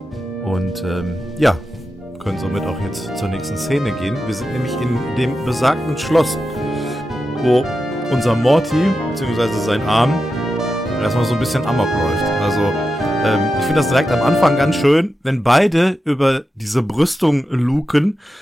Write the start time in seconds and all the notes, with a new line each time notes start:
0.11 A#2 A#3 D5, concert bass drum, snare
0.40 A#4 D5 F5
0.53 snare
0.65 F2, concert bass drum, snare
0.93 A#4 D5 F5
1.19 A#2, concert bass drum, snare
1.46 A#4 D5 F5
1.72 F2, concert bass drum, snare
1.98 A#4 D5 F5
2.24 D#2 G3 A#3 D#4 G4 G5, concert bass drum, snare, crash
2.53 G3 A#3 D#4
2.67 snare
2.78 A#1 G3 A#3 G4 A#4 A#5, concert bass drum, snare
3.05 G3 A#3 D#4 F4 D5 F5 F6, snare
3.21 snare
3.32 D#2 D#4 A#4 D#5 D#6, concert bass drum
3.61 G3 A#3 D#4, snare
3.73 D#4 C5 D#5 D#6
3.87 A#1 C4, concert bass drum, snare
4.13 G3 A#3 D4 D#4 A#4 D5 D6, snare
4.40 D#2 C4 G#4 C5 C6, concert bass drum, snare, crash
4.67 G#3 C4 F4
4.82 snare
4.94 D#2 A#3 G4 A#4 A#5, concert bass drum, snare
5.22 G#3 C4 F4, snare
5.36 snare
5.47 D#2 G#3 C4 F4 G#4 G#5, concert bass drum
5.74 G#3 A#3 C4 F4, snare
6.01 D#2 G#3 C4 G#4 C5 C6, concert bass drum, snare
6.29 G#3 C4 F4, snare
6.55 D2 G#3 F4 G#4 G#5, concert bass drum, snare, crash
6.82 G#3 B3 F4
6.97 snare
7.09 D2 B3 G#4 B4 B5, concert bass drum, snare
7.35 G#3 B3 F4 G4 D#5 G5 G6, snare
7.50 snare
7.61 D2 F3 F4 D5 F5 F6, concert bass drum
7.90 G#3 B3 F4, snare
8.03 F4 D5 F5 F6
8.17 D2 D4, concert bass drum, snare
8.42 G#3 B3 D4 F4 A#4 D5 D6, snare
8.70 D#2 C4 G#4 C5 C6, concert bass drum, snare, crash
8.97 G3 A#3 D#4
9.11 snare
9.23 A#1 A#3 D#4 G4 A#4 A#5, concert bass drum, snare
9.51 G3 A#3 D#4, snare
9.65 snare
9.77 D#2 G3 C4 D#4 G4 G5, concert bass drum, snare
10.05 G3 A#3 D#4
10.31 A#1 A#3 G4 A#4 A#5, concert bass drum, snare
10.57 G3 A#3 D4 D#4 A#4 D5 D6
10.85 G#1 C4 D#4 C5 D#5 D#6, concert bass drum, snare, crash
11.12 G#3 C4 D#4
11.26 snare
11.39 D#2 D#4, concert bass drum, snare
11.64 G#3 C4 D#4 F4 G#4 F5 G#5 G#6, snare
11.79 snare
11.92 G#1 D#4, concert bass drum
12.20 G#3 C4 D#4, snare
12.45 D#2 F4, concert bass drum, snare
12.72 G#3 C4 D#4, snare
12.98 A#1 D4 G4 D#5 G5 G6, concert bass drum, snare, crash
13.27 F3 A#3 D4
13.40 snare
13.53 F2 C4, concert bass drum, snare
13.79 F3 A#3 D4, snare
13.94 snare
14.06 A#1 D4 F4 D5 F5 F6, concert bass drum
14.33 F3 A#3 D4, snare
14.60 F2, concert bass drum, snare